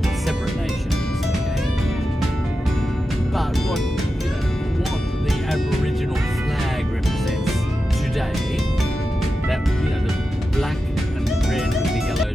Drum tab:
CC |----------------|----------------|----------------|----------------|
HH |----p-------p---|----p-------p---|----p-------p---|----p-------p---|
SD |ooooo-o-ooooo-o-|ooooo-o-ooo-o-o-|ooo-o-o-ooooo-o-|ooo-o-o-ooooo-o-|
FT |----------------|----------------|----------------|----------------|
BD |o-------o-------|o-------o-------|o-------o-------|o-------o-------|

CC |----------------|----------------|x---------------|
HH |----p-------p---|----p-------p---|----p-------p---|
SD |ooooo-o-ooo-o-o-|ooooo-o-ooooo-o-|ooo-o-o-ooo-o-o-|
FT |----------------|---------------o|----------------|
BD |o-------o-------|o-------o-------|o-------o-------|